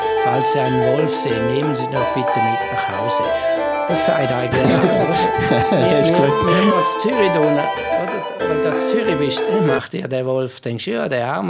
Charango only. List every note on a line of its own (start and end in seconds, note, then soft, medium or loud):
0.01 0.33 E4 medium
0.01 0.33 A4 medium
0.01 0.33 C5 medium
0.01 0.33 E5 medium
0.01 0.33 A5 medium
0.34 0.50 E4 medium
0.34 0.48 A4 medium
0.34 0.49 E5 medium
0.34 0.47 A5 medium
0.49 0.64 E4 soft
0.49 0.64 A4 soft
0.49 0.65 A5 medium
0.65 0.97 E4 medium
0.65 0.97 A4 medium
0.65 0.97 C5 medium
0.65 0.96 E5 medium
0.65 0.98 A5 medium
0.97 1.13 E4 medium
0.97 1.12 A4 medium
0.97 1.13 E5 medium
0.97 1.12 A5 medium
1.13 1.29 E4 soft
1.13 1.30 A4 soft
1.13 1.29 A5 soft
1.30 1.62 E4 medium
1.30 1.63 A4 medium
1.30 1.62 C5 medium
1.30 1.61 E5 medium
1.30 1.63 A5 medium
1.63 1.79 E4 medium
1.63 1.78 A4 medium
1.63 1.78 E5 medium
1.63 1.78 A5 medium
1.79 1.95 E4 soft
1.79 1.95 A4 soft
1.79 1.95 A5 soft
1.95 2.27 G4 medium
1.95 2.26 B4 medium
1.95 2.26 D5 medium
1.95 2.25 G5 medium
1.95 2.27 B5 medium
2.26 2.43 B4 medium
2.26 2.43 D5 medium
2.26 2.42 G5 medium
2.26 2.42 B5 medium
2.43 2.59 B4 soft
2.43 2.60 D5 soft
2.43 2.59 B5 medium
2.60 2.92 G4 medium
2.60 2.91 B4 medium
2.60 2.92 D5 medium
2.60 2.90 G5 medium
2.60 2.92 B5 medium
2.91 3.08 B4 medium
2.91 3.07 D5 medium
2.91 3.07 G5 medium
2.91 3.06 B5 medium
3.08 3.24 B4 soft
3.08 3.24 D5 soft
3.08 3.24 B5 medium
3.23 3.56 E4 medium
3.23 3.56 G4 medium
3.23 3.56 C5 medium
3.23 3.55 E5 medium
3.23 3.56 G5 medium
3.56 3.72 E4 medium
3.56 3.72 C5 medium
3.56 3.72 E5 medium
3.56 3.71 G5 medium
3.73 3.88 E4 soft
3.73 3.89 C5 medium
3.73 3.88 G5 soft
3.89 4.21 E4 medium
3.89 4.21 G4 medium
3.89 4.21 C5 medium
3.89 4.20 E5 medium
3.89 4.21 G5 medium
4.21 4.37 E4 medium
4.21 4.37 C5 medium
4.21 4.37 E5 medium
4.21 4.37 G5 medium
4.38 4.52 E4 soft
4.38 4.51 C5 soft
4.38 4.53 G5 medium
4.52 4.84 E4 medium
4.52 4.84 A4 medium
4.52 4.84 C5 medium
4.52 4.83 E5 medium
4.52 4.84 A5 medium
4.84 5.00 E4 medium
4.84 5.00 A4 medium
4.84 5.01 E5 medium
4.84 5.00 A5 medium
5.01 5.16 E4 soft
5.01 5.17 A4 soft
5.01 5.17 A5 medium
5.17 5.49 E4 medium
5.17 5.49 A4 medium
5.17 5.49 C5 medium
5.17 5.48 E5 medium
5.17 5.49 A5 medium
5.49 5.65 E4 medium
5.49 5.64 A4 medium
5.49 5.65 E5 medium
5.49 5.63 A5 medium
5.65 5.81 E4 soft
5.65 5.82 A4 soft
5.65 5.81 A5 medium
5.82 6.13 E4 medium
5.82 6.14 A4 medium
5.82 6.14 C5 medium
5.82 6.12 E5 medium
5.82 6.14 A5 medium
6.14 6.30 E4 medium
6.14 6.29 A4 medium
6.14 6.30 E5 medium
6.14 6.28 A5 medium
6.29 6.46 E4 soft
6.29 6.46 A4 soft
6.29 6.46 A5 medium
6.47 6.78 E4 medium
6.47 6.78 A4 medium
6.47 6.79 C5 medium
6.47 6.77 E5 medium
6.47 6.79 A5 medium
6.78 6.95 E4 medium
6.78 6.94 A4 medium
6.78 6.95 E5 medium
6.78 6.93 A5 medium
6.95 7.11 E4 soft
6.95 7.11 A4 soft
6.95 7.11 A5 soft
7.11 7.43 G4 medium
7.11 7.42 B4 medium
7.11 7.43 D5 medium
7.11 7.42 G5 medium
7.11 7.43 B5 medium
7.43 7.60 B4 medium
7.43 7.60 D5 medium
7.43 7.59 G5 medium
7.43 7.59 B5 medium
7.60 7.75 B4 soft
7.60 7.75 D5 soft
7.60 7.76 B5 medium
7.76 8.08 G4 medium
7.76 8.06 B4 medium
7.76 8.07 D5 medium
7.76 8.06 G5 medium
7.76 8.07 B5 medium
8.07 8.23 B4 medium
8.07 8.22 D5 medium
8.07 8.23 G5 medium
8.07 8.22 B5 medium
8.23 8.40 B4 soft
8.23 8.40 D5 soft
8.23 8.40 B5 medium
8.40 8.72 E4 medium
8.40 8.72 A4 medium
8.40 8.72 C5 medium
8.40 8.72 E5 medium
8.40 8.73 A5 medium
8.74 8.89 E4 medium
8.74 8.89 A4 medium
8.74 8.89 E5 medium
8.74 8.88 A5 medium
8.89 9.04 E4 soft
8.89 9.04 A4 soft
8.89 9.05 A5 medium
9.05 9.37 E4 medium
9.05 9.37 A4 medium
9.05 9.37 C5 medium
9.05 9.36 E5 medium
9.05 9.38 A5 medium
9.37 9.52 E4 medium
9.37 9.52 A4 medium
9.37 9.53 E5 medium
9.37 9.51 A5 medium
9.52 9.67 E4 soft
9.52 9.68 A4 medium
9.52 9.68 A5 medium
9.68 9.79 E4 medium
9.68 9.79 G#4 medium
9.68 9.79 B4 medium
9.68 9.79 E5 medium
9.68 9.79 G#5 medium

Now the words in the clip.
Falls Sie einen Wolf sehen, nehmen Sie ihn doch bitte mit nach Hause. Das sagt eigentlich alles, oder? wir, wir, wir in Zürich tun, oder? Wenn du in Zürich bist, dann macht ja der Wolf, denkst du, ja, der Arm,